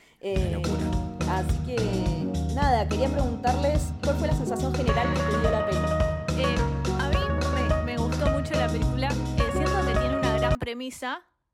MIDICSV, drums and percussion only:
0, 0, Header, 1, 2, 480
1, 0, Start_track
1, 0, Tempo, 563380
1, 314, Time_signature, 4, 2, 24, 8
1, 8989, End_track
2, 0, Start_track
2, 0, Title_t, "Drums"
2, 308, Note_on_c, 9, 36, 87
2, 311, Note_on_c, 9, 42, 53
2, 393, Note_off_c, 9, 36, 0
2, 396, Note_off_c, 9, 42, 0
2, 546, Note_on_c, 9, 37, 68
2, 546, Note_on_c, 9, 42, 66
2, 632, Note_off_c, 9, 37, 0
2, 632, Note_off_c, 9, 42, 0
2, 677, Note_on_c, 9, 42, 54
2, 762, Note_off_c, 9, 42, 0
2, 788, Note_on_c, 9, 42, 51
2, 790, Note_on_c, 9, 36, 66
2, 873, Note_off_c, 9, 42, 0
2, 875, Note_off_c, 9, 36, 0
2, 1029, Note_on_c, 9, 37, 64
2, 1029, Note_on_c, 9, 42, 61
2, 1115, Note_off_c, 9, 37, 0
2, 1115, Note_off_c, 9, 42, 0
2, 1160, Note_on_c, 9, 42, 48
2, 1245, Note_off_c, 9, 42, 0
2, 1271, Note_on_c, 9, 36, 91
2, 1273, Note_on_c, 9, 42, 53
2, 1357, Note_off_c, 9, 36, 0
2, 1358, Note_off_c, 9, 42, 0
2, 1513, Note_on_c, 9, 37, 74
2, 1513, Note_on_c, 9, 42, 72
2, 1598, Note_off_c, 9, 37, 0
2, 1598, Note_off_c, 9, 42, 0
2, 1644, Note_on_c, 9, 42, 60
2, 1729, Note_off_c, 9, 42, 0
2, 1753, Note_on_c, 9, 36, 71
2, 1754, Note_on_c, 9, 42, 54
2, 1838, Note_off_c, 9, 36, 0
2, 1839, Note_off_c, 9, 42, 0
2, 1995, Note_on_c, 9, 42, 69
2, 2081, Note_off_c, 9, 42, 0
2, 2120, Note_on_c, 9, 42, 56
2, 2206, Note_off_c, 9, 42, 0
2, 2233, Note_on_c, 9, 36, 85
2, 2233, Note_on_c, 9, 42, 52
2, 2319, Note_off_c, 9, 36, 0
2, 2319, Note_off_c, 9, 42, 0
2, 2479, Note_on_c, 9, 37, 68
2, 2479, Note_on_c, 9, 42, 63
2, 2564, Note_off_c, 9, 37, 0
2, 2564, Note_off_c, 9, 42, 0
2, 2603, Note_on_c, 9, 42, 48
2, 2688, Note_off_c, 9, 42, 0
2, 2715, Note_on_c, 9, 36, 69
2, 2718, Note_on_c, 9, 42, 50
2, 2800, Note_off_c, 9, 36, 0
2, 2804, Note_off_c, 9, 42, 0
2, 2957, Note_on_c, 9, 37, 66
2, 2957, Note_on_c, 9, 42, 65
2, 3043, Note_off_c, 9, 37, 0
2, 3043, Note_off_c, 9, 42, 0
2, 3087, Note_on_c, 9, 42, 45
2, 3172, Note_off_c, 9, 42, 0
2, 3195, Note_on_c, 9, 36, 80
2, 3197, Note_on_c, 9, 42, 50
2, 3281, Note_off_c, 9, 36, 0
2, 3282, Note_off_c, 9, 42, 0
2, 3437, Note_on_c, 9, 37, 66
2, 3437, Note_on_c, 9, 42, 63
2, 3522, Note_off_c, 9, 37, 0
2, 3522, Note_off_c, 9, 42, 0
2, 3564, Note_on_c, 9, 42, 50
2, 3650, Note_off_c, 9, 42, 0
2, 3675, Note_on_c, 9, 36, 74
2, 3676, Note_on_c, 9, 42, 47
2, 3760, Note_off_c, 9, 36, 0
2, 3761, Note_off_c, 9, 42, 0
2, 3915, Note_on_c, 9, 42, 61
2, 4000, Note_off_c, 9, 42, 0
2, 4041, Note_on_c, 9, 37, 66
2, 4041, Note_on_c, 9, 42, 50
2, 4126, Note_off_c, 9, 37, 0
2, 4126, Note_off_c, 9, 42, 0
2, 4152, Note_on_c, 9, 49, 84
2, 4154, Note_on_c, 9, 36, 95
2, 4238, Note_off_c, 9, 49, 0
2, 4239, Note_off_c, 9, 36, 0
2, 4394, Note_on_c, 9, 37, 70
2, 4394, Note_on_c, 9, 42, 75
2, 4479, Note_off_c, 9, 37, 0
2, 4479, Note_off_c, 9, 42, 0
2, 4521, Note_on_c, 9, 42, 53
2, 4607, Note_off_c, 9, 42, 0
2, 4633, Note_on_c, 9, 42, 54
2, 4634, Note_on_c, 9, 36, 69
2, 4718, Note_off_c, 9, 42, 0
2, 4719, Note_off_c, 9, 36, 0
2, 4872, Note_on_c, 9, 42, 77
2, 4957, Note_off_c, 9, 42, 0
2, 4999, Note_on_c, 9, 42, 55
2, 5084, Note_off_c, 9, 42, 0
2, 5111, Note_on_c, 9, 42, 54
2, 5114, Note_on_c, 9, 36, 96
2, 5196, Note_off_c, 9, 42, 0
2, 5199, Note_off_c, 9, 36, 0
2, 5354, Note_on_c, 9, 37, 79
2, 5354, Note_on_c, 9, 42, 77
2, 5440, Note_off_c, 9, 37, 0
2, 5440, Note_off_c, 9, 42, 0
2, 5482, Note_on_c, 9, 42, 59
2, 5567, Note_off_c, 9, 42, 0
2, 5593, Note_on_c, 9, 37, 62
2, 5593, Note_on_c, 9, 42, 55
2, 5594, Note_on_c, 9, 36, 77
2, 5678, Note_off_c, 9, 37, 0
2, 5678, Note_off_c, 9, 42, 0
2, 5679, Note_off_c, 9, 36, 0
2, 5834, Note_on_c, 9, 37, 65
2, 5834, Note_on_c, 9, 42, 67
2, 5919, Note_off_c, 9, 37, 0
2, 5919, Note_off_c, 9, 42, 0
2, 5960, Note_on_c, 9, 42, 54
2, 6045, Note_off_c, 9, 42, 0
2, 6073, Note_on_c, 9, 42, 54
2, 6075, Note_on_c, 9, 36, 101
2, 6158, Note_off_c, 9, 42, 0
2, 6160, Note_off_c, 9, 36, 0
2, 6317, Note_on_c, 9, 37, 78
2, 6317, Note_on_c, 9, 42, 67
2, 6402, Note_off_c, 9, 37, 0
2, 6402, Note_off_c, 9, 42, 0
2, 6442, Note_on_c, 9, 42, 50
2, 6527, Note_off_c, 9, 42, 0
2, 6553, Note_on_c, 9, 42, 51
2, 6555, Note_on_c, 9, 36, 80
2, 6638, Note_off_c, 9, 42, 0
2, 6640, Note_off_c, 9, 36, 0
2, 6793, Note_on_c, 9, 42, 69
2, 6879, Note_off_c, 9, 42, 0
2, 6921, Note_on_c, 9, 37, 67
2, 6921, Note_on_c, 9, 42, 52
2, 7006, Note_off_c, 9, 37, 0
2, 7006, Note_off_c, 9, 42, 0
2, 7032, Note_on_c, 9, 42, 50
2, 7035, Note_on_c, 9, 36, 99
2, 7118, Note_off_c, 9, 42, 0
2, 7120, Note_off_c, 9, 36, 0
2, 7274, Note_on_c, 9, 37, 67
2, 7274, Note_on_c, 9, 42, 72
2, 7359, Note_off_c, 9, 37, 0
2, 7359, Note_off_c, 9, 42, 0
2, 7399, Note_on_c, 9, 42, 55
2, 7484, Note_off_c, 9, 42, 0
2, 7514, Note_on_c, 9, 36, 79
2, 7515, Note_on_c, 9, 42, 58
2, 7599, Note_off_c, 9, 36, 0
2, 7601, Note_off_c, 9, 42, 0
2, 7754, Note_on_c, 9, 37, 63
2, 7754, Note_on_c, 9, 42, 65
2, 7840, Note_off_c, 9, 37, 0
2, 7840, Note_off_c, 9, 42, 0
2, 7883, Note_on_c, 9, 42, 54
2, 7969, Note_off_c, 9, 42, 0
2, 7994, Note_on_c, 9, 36, 97
2, 7996, Note_on_c, 9, 42, 53
2, 8079, Note_off_c, 9, 36, 0
2, 8081, Note_off_c, 9, 42, 0
2, 8233, Note_on_c, 9, 37, 70
2, 8233, Note_on_c, 9, 42, 73
2, 8318, Note_off_c, 9, 37, 0
2, 8318, Note_off_c, 9, 42, 0
2, 8362, Note_on_c, 9, 42, 57
2, 8447, Note_off_c, 9, 42, 0
2, 8472, Note_on_c, 9, 36, 80
2, 8474, Note_on_c, 9, 42, 56
2, 8557, Note_off_c, 9, 36, 0
2, 8560, Note_off_c, 9, 42, 0
2, 8717, Note_on_c, 9, 42, 77
2, 8802, Note_off_c, 9, 42, 0
2, 8842, Note_on_c, 9, 42, 55
2, 8927, Note_off_c, 9, 42, 0
2, 8952, Note_on_c, 9, 36, 94
2, 8954, Note_on_c, 9, 42, 59
2, 8989, Note_off_c, 9, 36, 0
2, 8989, Note_off_c, 9, 42, 0
2, 8989, End_track
0, 0, End_of_file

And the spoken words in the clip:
Una eh, locura. Así que, nada, quería preguntarles cuál fue la sensación general que te dio la peli. Eh, a mí me, me, gustó mucho la película. Eh, siento que tiene una gran premisa